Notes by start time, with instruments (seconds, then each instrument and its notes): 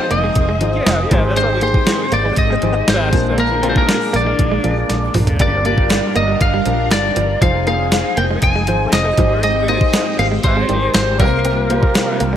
Already playing: string machine F3 C4 D#4 G#4, grand piano D#4 F4 G#4 C5 D#5, lead electric guitar C5
0.11 fingered electric bass F1, clean electric guitar A#3, lead electric guitar D#5, closed hi-hat
0.24 clean electric guitar G#3
0.35 fingered electric bass F1, muted clean electric guitar stroke, kick, closed hi-hat
0.49 clean electric guitar G#3
0.61 fingered electric bass G#1, clean electric guitar F3, grand piano D#4 F4 G#4 C5, closed hi-hat
0.86 fingered electric bass F1, snare, closed hi-hat
1.11 fingered electric bass G#1, grand piano G#2 D#4 G4 G#4 C5, clean electric guitar F3, string machine G#3 C4 G5, kick, closed hi-hat
1.36 clean electric guitar G#3, lead electric guitar C5, closed hi-hat
1.49 muted clean electric guitar stroke
1.61 clean electric guitar A#3, grand piano D#4 G4 G#4 C5, lead electric guitar C5, closed hi-hat
1.74 kick
1.87 muted clean electric guitar stroke, snare, closed hi-hat
2.12 fingered electric bass G#1, clean electric guitar A#3, lead electric guitar D5, closed hi-hat
2.25 clean electric guitar G#3
2.36 fingered electric bass G#1, lead electric guitar D#5, muted clean electric guitar stroke, kick, closed hi-hat
2.50 clean electric guitar G#3
2.62 fingered electric bass G#1, clean electric guitar F3, grand piano D#4 G4 G#4 C5, closed hi-hat
2.88 fingered electric bass G#1, lead electric guitar C5, snare, closed hi-hat
3.12 fingered electric bass A#1, grand piano A#2 D4 F4 G#4 A#4, clean electric guitar F3, string machine A#3 D4, kick, closed hi-hat
3.38 clean electric guitar A#3, lead electric guitar A#4, closed hi-hat
3.51 muted clean electric guitar stroke
3.63 clean electric guitar C4, grand piano D4 F4 G#4 A#4, closed hi-hat
3.69 lead electric guitar C5
3.76 lead electric guitar A#4, kick
3.89 muted clean electric guitar stroke, snare, closed hi-hat
4.13 fingered electric bass A#1, clean electric guitar A#3, lead electric guitar D5, closed hi-hat
4.27 clean electric guitar G#3
4.39 fingered electric bass A#1, muted clean electric guitar stroke, kick, closed hi-hat
4.52 clean electric guitar G#3
4.64 fingered electric bass A#1, clean electric guitar F3, grand piano D4 F4 G#4 A#4, closed hi-hat
4.89 fingered electric bass A#1, snare, closed hi-hat
5.14 fingered electric bass A#1, clean electric guitar F3, mid tom, open hi-hat
5.27 closed hi-hat, floor tom
5.39 fingered electric bass G1, grand piano G2 D4 F4 G4 A#4, clean electric guitar G3, string machine G3 D4 F4 A#4, lead electric guitar D5, kick, closed hi-hat
5.53 muted clean electric guitar stroke
5.64 clean electric guitar A#3, grand piano D4 F4 G4 A#4, lead electric guitar D5, closed hi-hat
5.78 kick
5.90 muted clean electric guitar stroke, snare, clap, closed hi-hat
6.16 fingered electric bass G1, clean electric guitar A#3, lead electric guitar D#5, closed hi-hat
6.28 clean electric guitar G3
6.41 fingered electric bass G1, lead electric guitar F5, muted clean electric guitar stroke, kick, closed hi-hat
6.54 clean electric guitar G3
6.65 fingered electric bass A#1, clean electric guitar F3, grand piano D4 F4 G4 A#4, closed hi-hat
6.91 fingered electric bass G1, lead electric guitar D5, snare, clap, closed hi-hat
7.16 fingered electric bass G1, clean electric guitar F3, closed hi-hat
7.41 fingered electric bass F1, string machine F3 C4 D#4 G#4, clean electric guitar F3, grand piano D#4 F4 G#4 C5, lead electric guitar F5, kick, closed hi-hat
7.55 muted clean electric guitar stroke
7.66 clean electric guitar A#3, grand piano D#4 F4 G#4 C5, lead electric guitar F5, closed hi-hat
7.92 muted clean electric guitar stroke, snare, clap, closed hi-hat
8.17 fingered electric bass F1, clean electric guitar A#3, lead electric guitar G5, closed hi-hat
8.31 clean electric guitar G#3
8.42 fingered electric bass F1, lead electric guitar G#5, muted clean electric guitar stroke, kick, closed hi-hat
8.56 clean electric guitar G#3
8.67 fingered electric bass G#1, clean electric guitar F3, grand piano D#4 F4 G#4 C5, closed hi-hat
8.93 fingered electric bass F1, lead electric guitar D#5, snare, clap, closed hi-hat
9.17 fingered electric bass G#1, grand piano G#2 D#4 G4 G#4 C5, clean electric guitar F3, string machine G#3 G5, kick, closed hi-hat
9.43 clean electric guitar G#3, lead electric guitar D#5, closed hi-hat
9.56 muted clean electric guitar stroke
9.68 clean electric guitar A#3, grand piano D#4 G4 G#4 C5, lead electric guitar D#5, closed hi-hat
9.81 kick
9.94 muted clean electric guitar stroke, snare, clap, closed hi-hat
10.19 fingered electric bass G#1, clean electric guitar A#3, lead electric guitar F5, closed hi-hat
10.32 clean electric guitar G#3
10.43 fingered electric bass G#1, lead electric guitar C5, muted clean electric guitar stroke, kick, closed hi-hat
10.57 clean electric guitar G#3
10.69 fingered electric bass G#1, clean electric guitar G3, grand piano D#4 G4 G#4 A#4, closed hi-hat
10.76 grand piano C5
10.94 fingered electric bass G#1, lead electric guitar C5, snare, clap, closed hi-hat
11.19 fingered electric bass C2, grand piano C3 F4 G4 A#4 B4, string machine C3 G3 A#3 F4, clean electric guitar G3, lead electric guitar A#4, kick, closed hi-hat
11.26 grand piano C5
11.45 clean electric guitar C4, closed hi-hat
11.58 muted clean electric guitar stroke
11.69 clean electric guitar A#3, grand piano F4 G4 A#4 C5, closed hi-hat
11.83 kick
11.95 muted clean electric guitar stroke, snare, clap, closed hi-hat
12.20 fingered electric bass C2, clean electric guitar A#3, closed hi-hat